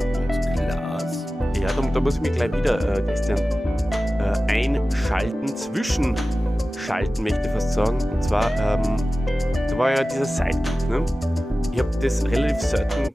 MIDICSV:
0, 0, Header, 1, 7, 480
1, 0, Start_track
1, 0, Key_signature, 1, "minor"
1, 0, Tempo, 560748
1, 484, Time_signature, 4, 2, 24, 8
1, 11206, End_track
2, 0, Start_track
2, 0, Title_t, "Clean electric guitar"
2, 0, Program_c, 0, 27
2, 0, Note_on_c, 0, 71, 103
2, 249, Note_off_c, 0, 71, 0
2, 253, Note_on_c, 0, 76, 99
2, 491, Note_off_c, 0, 76, 0
2, 495, Note_on_c, 0, 74, 95
2, 1415, Note_off_c, 0, 74, 0
2, 1928, Note_on_c, 0, 69, 94
2, 2149, Note_off_c, 0, 69, 0
2, 2169, Note_on_c, 0, 71, 96
2, 2639, Note_on_c, 0, 74, 94
2, 2660, Note_off_c, 0, 71, 0
2, 2868, Note_off_c, 0, 74, 0
2, 2878, Note_on_c, 0, 74, 102
2, 3349, Note_off_c, 0, 74, 0
2, 3353, Note_on_c, 0, 76, 101
2, 5724, Note_off_c, 0, 76, 0
2, 6262, Note_on_c, 0, 74, 96
2, 7201, Note_off_c, 0, 74, 0
2, 7205, Note_on_c, 0, 76, 103
2, 7651, Note_off_c, 0, 76, 0
2, 7939, Note_on_c, 0, 72, 92
2, 8155, Note_off_c, 0, 72, 0
2, 8180, Note_on_c, 0, 74, 114
2, 8419, Note_off_c, 0, 74, 0
2, 8429, Note_on_c, 0, 76, 97
2, 9822, Note_off_c, 0, 76, 0
2, 10582, Note_on_c, 0, 76, 103
2, 10797, Note_off_c, 0, 76, 0
2, 10816, Note_on_c, 0, 74, 97
2, 11033, Note_off_c, 0, 74, 0
2, 11053, Note_on_c, 0, 74, 110
2, 11206, Note_off_c, 0, 74, 0
2, 11206, End_track
3, 0, Start_track
3, 0, Title_t, "Synth arpeggio sound"
3, 0, Program_c, 1, 84
3, 5, Note_on_c, 1, 74, 82
3, 113, Note_off_c, 1, 74, 0
3, 125, Note_on_c, 1, 76, 94
3, 238, Note_off_c, 1, 76, 0
3, 247, Note_on_c, 1, 62, 76
3, 354, Note_off_c, 1, 62, 0
3, 484, Note_on_c, 1, 71, 101
3, 593, Note_off_c, 1, 71, 0
3, 725, Note_on_c, 1, 74, 78
3, 833, Note_off_c, 1, 74, 0
3, 843, Note_on_c, 1, 76, 99
3, 957, Note_off_c, 1, 76, 0
3, 959, Note_on_c, 1, 62, 88
3, 1070, Note_off_c, 1, 62, 0
3, 1203, Note_on_c, 1, 71, 97
3, 1312, Note_off_c, 1, 71, 0
3, 1441, Note_on_c, 1, 74, 84
3, 1551, Note_off_c, 1, 74, 0
3, 1564, Note_on_c, 1, 76, 97
3, 1678, Note_off_c, 1, 76, 0
3, 1680, Note_on_c, 1, 62, 71
3, 1790, Note_off_c, 1, 62, 0
3, 1920, Note_on_c, 1, 71, 96
3, 2031, Note_off_c, 1, 71, 0
3, 2160, Note_on_c, 1, 74, 75
3, 2270, Note_off_c, 1, 74, 0
3, 2283, Note_on_c, 1, 76, 101
3, 2397, Note_off_c, 1, 76, 0
3, 2403, Note_on_c, 1, 62, 88
3, 2512, Note_off_c, 1, 62, 0
3, 2640, Note_on_c, 1, 69, 105
3, 2750, Note_off_c, 1, 69, 0
3, 2882, Note_on_c, 1, 71, 81
3, 2992, Note_off_c, 1, 71, 0
3, 3004, Note_on_c, 1, 72, 96
3, 3117, Note_off_c, 1, 72, 0
3, 3127, Note_on_c, 1, 62, 72
3, 3234, Note_off_c, 1, 62, 0
3, 3369, Note_on_c, 1, 69, 98
3, 3475, Note_off_c, 1, 69, 0
3, 3605, Note_on_c, 1, 71, 69
3, 3713, Note_off_c, 1, 71, 0
3, 3720, Note_on_c, 1, 72, 101
3, 3835, Note_off_c, 1, 72, 0
3, 3841, Note_on_c, 1, 62, 74
3, 3951, Note_off_c, 1, 62, 0
3, 4081, Note_on_c, 1, 69, 101
3, 4191, Note_off_c, 1, 69, 0
3, 4321, Note_on_c, 1, 71, 90
3, 4431, Note_off_c, 1, 71, 0
3, 4443, Note_on_c, 1, 72, 106
3, 4557, Note_off_c, 1, 72, 0
3, 4563, Note_on_c, 1, 62, 82
3, 4672, Note_off_c, 1, 62, 0
3, 4805, Note_on_c, 1, 69, 95
3, 4913, Note_off_c, 1, 69, 0
3, 5046, Note_on_c, 1, 71, 73
3, 5154, Note_off_c, 1, 71, 0
3, 5170, Note_on_c, 1, 72, 107
3, 5280, Note_off_c, 1, 72, 0
3, 5287, Note_on_c, 1, 62, 85
3, 5394, Note_off_c, 1, 62, 0
3, 5527, Note_on_c, 1, 71, 71
3, 5634, Note_off_c, 1, 71, 0
3, 5643, Note_on_c, 1, 72, 77
3, 5757, Note_off_c, 1, 72, 0
3, 5886, Note_on_c, 1, 74, 74
3, 5992, Note_off_c, 1, 74, 0
3, 6010, Note_on_c, 1, 69, 71
3, 6116, Note_off_c, 1, 69, 0
3, 6250, Note_on_c, 1, 62, 88
3, 6356, Note_off_c, 1, 62, 0
3, 6486, Note_on_c, 1, 71, 104
3, 6593, Note_off_c, 1, 71, 0
3, 6729, Note_on_c, 1, 74, 81
3, 6835, Note_off_c, 1, 74, 0
3, 6848, Note_on_c, 1, 62, 94
3, 6911, Note_off_c, 1, 62, 0
3, 6967, Note_on_c, 1, 62, 76
3, 7074, Note_off_c, 1, 62, 0
3, 7203, Note_on_c, 1, 71, 110
3, 7312, Note_off_c, 1, 71, 0
3, 7450, Note_on_c, 1, 74, 77
3, 7556, Note_off_c, 1, 74, 0
3, 7570, Note_on_c, 1, 62, 97
3, 7631, Note_off_c, 1, 62, 0
3, 7692, Note_on_c, 1, 62, 80
3, 7796, Note_off_c, 1, 62, 0
3, 7933, Note_on_c, 1, 71, 104
3, 8037, Note_off_c, 1, 71, 0
3, 8167, Note_on_c, 1, 74, 88
3, 8274, Note_off_c, 1, 74, 0
3, 8292, Note_on_c, 1, 62, 101
3, 8353, Note_off_c, 1, 62, 0
3, 8410, Note_on_c, 1, 62, 80
3, 8515, Note_off_c, 1, 62, 0
3, 8651, Note_on_c, 1, 71, 94
3, 8756, Note_off_c, 1, 71, 0
3, 8893, Note_on_c, 1, 74, 78
3, 8997, Note_off_c, 1, 74, 0
3, 9012, Note_on_c, 1, 62, 101
3, 9073, Note_off_c, 1, 62, 0
3, 9133, Note_on_c, 1, 62, 88
3, 9237, Note_off_c, 1, 62, 0
3, 9372, Note_on_c, 1, 71, 103
3, 9476, Note_off_c, 1, 71, 0
3, 9607, Note_on_c, 1, 74, 79
3, 9714, Note_off_c, 1, 74, 0
3, 9731, Note_on_c, 1, 62, 100
3, 9792, Note_off_c, 1, 62, 0
3, 9852, Note_on_c, 1, 62, 78
3, 9956, Note_off_c, 1, 62, 0
3, 10086, Note_on_c, 1, 69, 103
3, 10194, Note_off_c, 1, 69, 0
3, 10328, Note_on_c, 1, 71, 77
3, 10434, Note_off_c, 1, 71, 0
3, 10451, Note_on_c, 1, 62, 94
3, 10512, Note_off_c, 1, 62, 0
3, 10572, Note_on_c, 1, 62, 86
3, 10676, Note_off_c, 1, 62, 0
3, 10808, Note_on_c, 1, 69, 102
3, 10915, Note_off_c, 1, 69, 0
3, 11048, Note_on_c, 1, 71, 81
3, 11155, Note_off_c, 1, 71, 0
3, 11164, Note_on_c, 1, 62, 99
3, 11206, Note_off_c, 1, 62, 0
3, 11206, End_track
4, 0, Start_track
4, 0, Title_t, "Tine electric piano"
4, 0, Program_c, 2, 4
4, 0, Control_c, 2, 64, 127
4, 0, Note_on_c, 2, 52, 89
4, 0, Note_on_c, 2, 59, 83
4, 0, Note_on_c, 2, 62, 84
4, 0, Note_on_c, 2, 67, 82
4, 0, Note_on_c, 2, 78, 98
4, 0, Note_on_c, 2, 81, 101
4, 470, Note_off_c, 2, 52, 0
4, 470, Note_on_c, 2, 52, 89
4, 478, Note_off_c, 2, 59, 0
4, 478, Note_on_c, 2, 59, 78
4, 490, Note_off_c, 2, 62, 0
4, 490, Note_on_c, 2, 62, 80
4, 500, Note_off_c, 2, 67, 0
4, 500, Note_on_c, 2, 67, 76
4, 509, Note_off_c, 2, 78, 0
4, 509, Note_on_c, 2, 78, 99
4, 1168, Note_off_c, 2, 52, 0
4, 1172, Note_off_c, 2, 59, 0
4, 1178, Note_off_c, 2, 62, 0
4, 1183, Note_off_c, 2, 67, 0
4, 1188, Note_off_c, 2, 78, 0
4, 1192, Note_on_c, 2, 52, 96
4, 1198, Note_on_c, 2, 59, 76
4, 1204, Note_on_c, 2, 62, 78
4, 1207, Note_on_c, 2, 67, 81
4, 1218, Note_off_c, 2, 81, 0
4, 1218, Note_on_c, 2, 81, 102
4, 1292, Note_off_c, 2, 52, 0
4, 1295, Note_off_c, 2, 59, 0
4, 1298, Note_off_c, 2, 62, 0
4, 1300, Note_off_c, 2, 67, 0
4, 1305, Note_off_c, 2, 81, 0
4, 2391, Note_on_c, 2, 57, 85
4, 2401, Note_on_c, 2, 64, 84
4, 2408, Note_on_c, 2, 67, 78
4, 2416, Control_c, 2, 64, 0
4, 2418, Note_on_c, 2, 71, 81
4, 2425, Note_on_c, 2, 72, 83
4, 2433, Note_on_c, 2, 74, 97
4, 2578, Control_c, 2, 64, 127
4, 3088, Note_off_c, 2, 57, 0
4, 3094, Note_off_c, 2, 64, 0
4, 3097, Note_off_c, 2, 67, 0
4, 3102, Note_off_c, 2, 71, 0
4, 3106, Note_off_c, 2, 72, 0
4, 3110, Note_off_c, 2, 74, 0
4, 3121, Note_on_c, 2, 57, 91
4, 3125, Note_on_c, 2, 64, 80
4, 3130, Note_on_c, 2, 67, 84
4, 3133, Note_on_c, 2, 71, 81
4, 3136, Note_on_c, 2, 72, 85
4, 3142, Note_on_c, 2, 78, 100
4, 3217, Note_off_c, 2, 57, 0
4, 3219, Note_off_c, 2, 64, 0
4, 3221, Note_off_c, 2, 67, 0
4, 3223, Note_off_c, 2, 71, 0
4, 3224, Note_off_c, 2, 72, 0
4, 3228, Note_off_c, 2, 78, 0
4, 4311, Note_on_c, 2, 57, 86
4, 4317, Note_on_c, 2, 64, 74
4, 4329, Note_on_c, 2, 67, 81
4, 4334, Note_on_c, 2, 71, 79
4, 4341, Note_on_c, 2, 72, 79
4, 4352, Note_on_c, 2, 74, 92
4, 5009, Note_off_c, 2, 57, 0
4, 5012, Note_off_c, 2, 64, 0
4, 5018, Note_off_c, 2, 67, 0
4, 5020, Note_off_c, 2, 71, 0
4, 5024, Note_off_c, 2, 72, 0
4, 5029, Note_off_c, 2, 74, 0
4, 5040, Note_on_c, 2, 57, 89
4, 5047, Note_on_c, 2, 64, 86
4, 5049, Note_on_c, 2, 67, 80
4, 5052, Note_on_c, 2, 71, 78
4, 5055, Note_on_c, 2, 72, 79
4, 5061, Note_on_c, 2, 78, 96
4, 5137, Note_off_c, 2, 57, 0
4, 5140, Note_off_c, 2, 64, 0
4, 5141, Note_off_c, 2, 67, 0
4, 5142, Note_off_c, 2, 71, 0
4, 5144, Note_off_c, 2, 72, 0
4, 5147, Note_off_c, 2, 78, 0
4, 6231, Note_on_c, 2, 52, 83
4, 6239, Note_on_c, 2, 59, 80
4, 6252, Note_on_c, 2, 62, 79
4, 6254, Control_c, 2, 64, 0
4, 6261, Note_on_c, 2, 67, 80
4, 6274, Note_on_c, 2, 78, 96
4, 6414, Control_c, 2, 64, 127
4, 6929, Note_off_c, 2, 52, 0
4, 6932, Note_off_c, 2, 59, 0
4, 6939, Note_off_c, 2, 62, 0
4, 6943, Note_off_c, 2, 67, 0
4, 6950, Note_off_c, 2, 78, 0
4, 6962, Note_on_c, 2, 52, 93
4, 6966, Note_on_c, 2, 59, 87
4, 6971, Note_on_c, 2, 62, 84
4, 6979, Note_on_c, 2, 67, 79
4, 6984, Note_on_c, 2, 81, 96
4, 7057, Note_off_c, 2, 52, 0
4, 7059, Note_off_c, 2, 59, 0
4, 7062, Note_off_c, 2, 62, 0
4, 7066, Note_off_c, 2, 67, 0
4, 7069, Note_off_c, 2, 81, 0
4, 8154, Note_on_c, 2, 52, 85
4, 8165, Note_on_c, 2, 59, 83
4, 8176, Note_on_c, 2, 62, 81
4, 8189, Note_on_c, 2, 67, 76
4, 8197, Note_on_c, 2, 78, 89
4, 8850, Note_off_c, 2, 52, 0
4, 8855, Note_off_c, 2, 59, 0
4, 8861, Note_off_c, 2, 62, 0
4, 8868, Note_off_c, 2, 67, 0
4, 8872, Note_off_c, 2, 78, 0
4, 8875, Note_on_c, 2, 52, 89
4, 8883, Note_on_c, 2, 59, 85
4, 8887, Note_on_c, 2, 62, 82
4, 8895, Note_on_c, 2, 67, 84
4, 8895, Note_on_c, 2, 81, 100
4, 8974, Note_off_c, 2, 52, 0
4, 8978, Note_off_c, 2, 59, 0
4, 8980, Note_off_c, 2, 62, 0
4, 8984, Note_off_c, 2, 67, 0
4, 8984, Note_off_c, 2, 81, 0
4, 10065, Note_on_c, 2, 57, 91
4, 10073, Note_on_c, 2, 64, 83
4, 10080, Note_on_c, 2, 67, 83
4, 10087, Note_on_c, 2, 71, 85
4, 10094, Control_c, 2, 64, 0
4, 10099, Note_on_c, 2, 72, 76
4, 10110, Note_on_c, 2, 74, 96
4, 10232, Control_c, 2, 64, 127
4, 10766, Note_off_c, 2, 57, 0
4, 10769, Note_off_c, 2, 64, 0
4, 10773, Note_off_c, 2, 67, 0
4, 10777, Note_off_c, 2, 71, 0
4, 10782, Note_off_c, 2, 72, 0
4, 10788, Note_off_c, 2, 74, 0
4, 10790, Note_on_c, 2, 57, 94
4, 10796, Note_on_c, 2, 64, 83
4, 10799, Note_on_c, 2, 67, 79
4, 10802, Note_on_c, 2, 71, 83
4, 10811, Note_on_c, 2, 72, 84
4, 10811, Note_on_c, 2, 78, 103
4, 10891, Note_off_c, 2, 57, 0
4, 10895, Note_off_c, 2, 64, 0
4, 10896, Note_off_c, 2, 67, 0
4, 10898, Note_off_c, 2, 71, 0
4, 10902, Note_off_c, 2, 72, 0
4, 10902, Note_off_c, 2, 78, 0
4, 11206, End_track
5, 0, Start_track
5, 0, Title_t, "Analog synth pad"
5, 0, Program_c, 3, 89
5, 0, Note_on_c, 3, 52, 84
5, 0, Note_on_c, 3, 59, 75
5, 0, Note_on_c, 3, 62, 71
5, 0, Note_on_c, 3, 67, 88
5, 0, Note_on_c, 3, 78, 71
5, 2369, Note_off_c, 3, 59, 0
5, 2369, Note_off_c, 3, 67, 0
5, 2371, Note_off_c, 3, 78, 0
5, 2372, Note_off_c, 3, 52, 0
5, 2374, Note_off_c, 3, 62, 0
5, 2394, Note_on_c, 3, 67, 91
5, 2396, Note_on_c, 3, 57, 81
5, 2399, Note_on_c, 3, 60, 76
5, 6205, Note_off_c, 3, 57, 0
5, 6207, Note_off_c, 3, 60, 0
5, 6254, Note_on_c, 3, 52, 85
5, 6255, Note_on_c, 3, 59, 78
5, 6256, Note_on_c, 3, 78, 75
5, 6259, Note_on_c, 3, 62, 78
5, 10055, Note_off_c, 3, 52, 0
5, 10055, Note_off_c, 3, 59, 0
5, 10056, Note_off_c, 3, 78, 0
5, 10057, Note_off_c, 3, 62, 0
5, 10088, Note_on_c, 3, 57, 85
5, 10088, Note_on_c, 3, 60, 82
5, 11206, Note_off_c, 3, 57, 0
5, 11206, Note_off_c, 3, 60, 0
5, 11206, Note_off_c, 3, 67, 0
5, 11206, End_track
6, 0, Start_track
6, 0, Title_t, "Analog synth bass"
6, 0, Program_c, 4, 38
6, 0, Note_on_c, 4, 28, 100
6, 660, Note_off_c, 4, 28, 0
6, 1201, Note_on_c, 4, 28, 97
6, 1859, Note_off_c, 4, 28, 0
6, 1922, Note_on_c, 4, 40, 74
6, 2084, Note_off_c, 4, 40, 0
6, 2160, Note_on_c, 4, 26, 100
6, 2323, Note_off_c, 4, 26, 0
6, 2400, Note_on_c, 4, 33, 97
6, 3059, Note_off_c, 4, 33, 0
6, 3119, Note_on_c, 4, 33, 97
6, 4498, Note_off_c, 4, 33, 0
6, 5045, Note_on_c, 4, 33, 108
6, 5701, Note_off_c, 4, 33, 0
6, 6004, Note_on_c, 4, 28, 91
6, 6165, Note_off_c, 4, 28, 0
6, 6246, Note_on_c, 4, 28, 99
6, 6901, Note_off_c, 4, 28, 0
6, 6963, Note_on_c, 4, 28, 108
6, 8340, Note_off_c, 4, 28, 0
6, 8884, Note_on_c, 4, 28, 103
6, 9541, Note_off_c, 4, 28, 0
6, 9606, Note_on_c, 4, 40, 83
6, 9766, Note_off_c, 4, 40, 0
6, 9845, Note_on_c, 4, 26, 104
6, 10006, Note_off_c, 4, 26, 0
6, 10084, Note_on_c, 4, 33, 105
6, 10741, Note_off_c, 4, 33, 0
6, 10806, Note_on_c, 4, 33, 103
6, 11206, Note_off_c, 4, 33, 0
6, 11206, End_track
7, 0, Start_track
7, 0, Title_t, "Drums"
7, 3, Note_on_c, 9, 82, 54
7, 88, Note_off_c, 9, 82, 0
7, 121, Note_on_c, 9, 82, 32
7, 206, Note_off_c, 9, 82, 0
7, 365, Note_on_c, 9, 82, 66
7, 450, Note_off_c, 9, 82, 0
7, 484, Note_on_c, 9, 36, 107
7, 484, Note_on_c, 9, 82, 49
7, 569, Note_off_c, 9, 36, 0
7, 570, Note_off_c, 9, 82, 0
7, 609, Note_on_c, 9, 82, 33
7, 694, Note_off_c, 9, 82, 0
7, 851, Note_on_c, 9, 82, 61
7, 937, Note_off_c, 9, 82, 0
7, 966, Note_on_c, 9, 82, 54
7, 1052, Note_off_c, 9, 82, 0
7, 1090, Note_on_c, 9, 82, 35
7, 1176, Note_off_c, 9, 82, 0
7, 1202, Note_on_c, 9, 36, 95
7, 1288, Note_off_c, 9, 36, 0
7, 1323, Note_on_c, 9, 82, 65
7, 1324, Note_on_c, 9, 36, 103
7, 1409, Note_off_c, 9, 82, 0
7, 1410, Note_off_c, 9, 36, 0
7, 1443, Note_on_c, 9, 39, 76
7, 1444, Note_on_c, 9, 82, 55
7, 1528, Note_off_c, 9, 39, 0
7, 1530, Note_off_c, 9, 82, 0
7, 1565, Note_on_c, 9, 82, 32
7, 1650, Note_off_c, 9, 82, 0
7, 1802, Note_on_c, 9, 82, 63
7, 1803, Note_on_c, 9, 36, 57
7, 1887, Note_off_c, 9, 82, 0
7, 1889, Note_off_c, 9, 36, 0
7, 1922, Note_on_c, 9, 82, 52
7, 2008, Note_off_c, 9, 82, 0
7, 2040, Note_on_c, 9, 82, 31
7, 2126, Note_off_c, 9, 82, 0
7, 2282, Note_on_c, 9, 82, 63
7, 2368, Note_off_c, 9, 82, 0
7, 2400, Note_on_c, 9, 36, 114
7, 2402, Note_on_c, 9, 82, 50
7, 2486, Note_off_c, 9, 36, 0
7, 2488, Note_off_c, 9, 82, 0
7, 2525, Note_on_c, 9, 82, 33
7, 2611, Note_off_c, 9, 82, 0
7, 2764, Note_on_c, 9, 82, 66
7, 2849, Note_off_c, 9, 82, 0
7, 2884, Note_on_c, 9, 82, 53
7, 2970, Note_off_c, 9, 82, 0
7, 3004, Note_on_c, 9, 82, 35
7, 3090, Note_off_c, 9, 82, 0
7, 3121, Note_on_c, 9, 36, 99
7, 3207, Note_off_c, 9, 36, 0
7, 3241, Note_on_c, 9, 36, 104
7, 3241, Note_on_c, 9, 82, 67
7, 3326, Note_off_c, 9, 36, 0
7, 3327, Note_off_c, 9, 82, 0
7, 3360, Note_on_c, 9, 39, 78
7, 3362, Note_on_c, 9, 82, 53
7, 3446, Note_off_c, 9, 39, 0
7, 3448, Note_off_c, 9, 82, 0
7, 3485, Note_on_c, 9, 82, 30
7, 3570, Note_off_c, 9, 82, 0
7, 3721, Note_on_c, 9, 82, 61
7, 3807, Note_off_c, 9, 82, 0
7, 3841, Note_on_c, 9, 82, 55
7, 3927, Note_off_c, 9, 82, 0
7, 3964, Note_on_c, 9, 82, 29
7, 4050, Note_off_c, 9, 82, 0
7, 4202, Note_on_c, 9, 82, 63
7, 4288, Note_off_c, 9, 82, 0
7, 4321, Note_on_c, 9, 36, 108
7, 4321, Note_on_c, 9, 82, 51
7, 4407, Note_off_c, 9, 36, 0
7, 4407, Note_off_c, 9, 82, 0
7, 4448, Note_on_c, 9, 82, 33
7, 4533, Note_off_c, 9, 82, 0
7, 4687, Note_on_c, 9, 82, 64
7, 4773, Note_off_c, 9, 82, 0
7, 4808, Note_on_c, 9, 82, 52
7, 4894, Note_off_c, 9, 82, 0
7, 4929, Note_on_c, 9, 82, 35
7, 5015, Note_off_c, 9, 82, 0
7, 5043, Note_on_c, 9, 36, 94
7, 5128, Note_off_c, 9, 36, 0
7, 5163, Note_on_c, 9, 36, 104
7, 5163, Note_on_c, 9, 82, 67
7, 5248, Note_off_c, 9, 82, 0
7, 5249, Note_off_c, 9, 36, 0
7, 5283, Note_on_c, 9, 39, 78
7, 5285, Note_on_c, 9, 82, 55
7, 5369, Note_off_c, 9, 39, 0
7, 5370, Note_off_c, 9, 82, 0
7, 5403, Note_on_c, 9, 82, 33
7, 5488, Note_off_c, 9, 82, 0
7, 5644, Note_on_c, 9, 36, 60
7, 5646, Note_on_c, 9, 82, 67
7, 5730, Note_off_c, 9, 36, 0
7, 5731, Note_off_c, 9, 82, 0
7, 5764, Note_on_c, 9, 82, 52
7, 5849, Note_off_c, 9, 82, 0
7, 5887, Note_on_c, 9, 82, 32
7, 5972, Note_off_c, 9, 82, 0
7, 6003, Note_on_c, 9, 36, 56
7, 6089, Note_off_c, 9, 36, 0
7, 6124, Note_on_c, 9, 82, 62
7, 6210, Note_off_c, 9, 82, 0
7, 6243, Note_on_c, 9, 82, 54
7, 6245, Note_on_c, 9, 36, 120
7, 6328, Note_off_c, 9, 82, 0
7, 6330, Note_off_c, 9, 36, 0
7, 6362, Note_on_c, 9, 82, 33
7, 6448, Note_off_c, 9, 82, 0
7, 6607, Note_on_c, 9, 82, 67
7, 6693, Note_off_c, 9, 82, 0
7, 6725, Note_on_c, 9, 82, 57
7, 6810, Note_off_c, 9, 82, 0
7, 6848, Note_on_c, 9, 82, 38
7, 6933, Note_off_c, 9, 82, 0
7, 6966, Note_on_c, 9, 36, 96
7, 7051, Note_off_c, 9, 36, 0
7, 7086, Note_on_c, 9, 36, 114
7, 7088, Note_on_c, 9, 82, 72
7, 7172, Note_off_c, 9, 36, 0
7, 7173, Note_off_c, 9, 82, 0
7, 7203, Note_on_c, 9, 39, 86
7, 7205, Note_on_c, 9, 82, 56
7, 7289, Note_off_c, 9, 39, 0
7, 7290, Note_off_c, 9, 82, 0
7, 7332, Note_on_c, 9, 82, 33
7, 7417, Note_off_c, 9, 82, 0
7, 7567, Note_on_c, 9, 82, 63
7, 7652, Note_off_c, 9, 82, 0
7, 7688, Note_on_c, 9, 82, 54
7, 7774, Note_off_c, 9, 82, 0
7, 7811, Note_on_c, 9, 82, 34
7, 7896, Note_off_c, 9, 82, 0
7, 8047, Note_on_c, 9, 82, 65
7, 8133, Note_off_c, 9, 82, 0
7, 8167, Note_on_c, 9, 36, 116
7, 8168, Note_on_c, 9, 82, 56
7, 8252, Note_off_c, 9, 36, 0
7, 8253, Note_off_c, 9, 82, 0
7, 8289, Note_on_c, 9, 82, 36
7, 8375, Note_off_c, 9, 82, 0
7, 8527, Note_on_c, 9, 82, 70
7, 8613, Note_off_c, 9, 82, 0
7, 8643, Note_on_c, 9, 82, 57
7, 8729, Note_off_c, 9, 82, 0
7, 8766, Note_on_c, 9, 82, 37
7, 8851, Note_off_c, 9, 82, 0
7, 8886, Note_on_c, 9, 36, 108
7, 8972, Note_off_c, 9, 36, 0
7, 9007, Note_on_c, 9, 36, 106
7, 9007, Note_on_c, 9, 82, 70
7, 9093, Note_off_c, 9, 36, 0
7, 9093, Note_off_c, 9, 82, 0
7, 9119, Note_on_c, 9, 39, 81
7, 9120, Note_on_c, 9, 82, 58
7, 9204, Note_off_c, 9, 39, 0
7, 9206, Note_off_c, 9, 82, 0
7, 9241, Note_on_c, 9, 82, 36
7, 9326, Note_off_c, 9, 82, 0
7, 9480, Note_on_c, 9, 82, 66
7, 9486, Note_on_c, 9, 36, 64
7, 9566, Note_off_c, 9, 82, 0
7, 9571, Note_off_c, 9, 36, 0
7, 9601, Note_on_c, 9, 82, 54
7, 9687, Note_off_c, 9, 82, 0
7, 9727, Note_on_c, 9, 82, 35
7, 9812, Note_off_c, 9, 82, 0
7, 9964, Note_on_c, 9, 82, 68
7, 10049, Note_off_c, 9, 82, 0
7, 10082, Note_on_c, 9, 82, 54
7, 10085, Note_on_c, 9, 36, 127
7, 10168, Note_off_c, 9, 82, 0
7, 10171, Note_off_c, 9, 36, 0
7, 10207, Note_on_c, 9, 82, 36
7, 10293, Note_off_c, 9, 82, 0
7, 10445, Note_on_c, 9, 82, 70
7, 10531, Note_off_c, 9, 82, 0
7, 10566, Note_on_c, 9, 82, 58
7, 10652, Note_off_c, 9, 82, 0
7, 10688, Note_on_c, 9, 82, 37
7, 10774, Note_off_c, 9, 82, 0
7, 10806, Note_on_c, 9, 36, 105
7, 10892, Note_off_c, 9, 36, 0
7, 10922, Note_on_c, 9, 82, 73
7, 10928, Note_on_c, 9, 36, 123
7, 11007, Note_off_c, 9, 82, 0
7, 11013, Note_off_c, 9, 36, 0
7, 11045, Note_on_c, 9, 39, 81
7, 11047, Note_on_c, 9, 82, 60
7, 11130, Note_off_c, 9, 39, 0
7, 11132, Note_off_c, 9, 82, 0
7, 11166, Note_on_c, 9, 82, 35
7, 11206, Note_off_c, 9, 82, 0
7, 11206, End_track
0, 0, End_of_file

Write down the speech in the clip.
und Klaas. Ja, da, da, muss ich mich gleich wieder, äh, Christian, äh, einschalten, zwischenschalten, möchte ich fast sagen. Und zwar, ähm, da war ja dieser Sidekick, ne? Ich habe das relativ selten